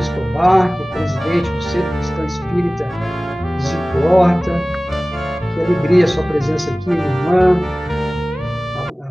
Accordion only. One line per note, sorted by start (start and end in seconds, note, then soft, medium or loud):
0.00 0.17 G3 medium
0.00 0.17 A#3 soft
0.00 0.16 D4 medium
0.91 1.04 G3 medium
0.91 1.03 A#3 medium
0.91 1.03 D4 medium
1.15 1.41 G3 medium
1.15 1.41 A#3 medium
1.15 1.41 C#4 medium
1.64 2.15 G3 medium
1.64 2.15 A#3 medium
1.64 2.15 D4 medium
2.89 2.96 A3 medium
2.89 2.96 C#4 medium
3.00 3.32 C#3 medium
3.00 3.32 A3 medium
3.00 3.32 C#4 medium
3.64 4.14 E3 medium
3.64 4.14 A3 medium
3.64 4.14 C#4 medium
4.87 5.00 F3 medium
4.87 5.00 A3 medium
4.87 5.00 D4 medium
5.11 5.38 F3 medium
5.11 5.37 A3 medium
5.11 5.37 F4 medium
5.63 6.12 F3 medium
5.63 6.13 A3 medium
5.63 6.13 C#4 medium
6.87 6.93 A#3 medium
6.87 6.93 D4 medium
6.97 7.30 G3 medium
6.97 7.30 A#3 medium
6.97 7.30 D4 medium
7.61 8.11 G3 medium
7.61 8.11 A#3 medium
7.61 8.11 D4 medium
8.85 8.90 G3 medium
8.85 8.90 A#3 medium
8.85 8.90 F4 medium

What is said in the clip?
Escobar, que é presidente do Centro Cristão Espírita Zico Horta. Que alegria a sua presença aqui, minha irmã. A, a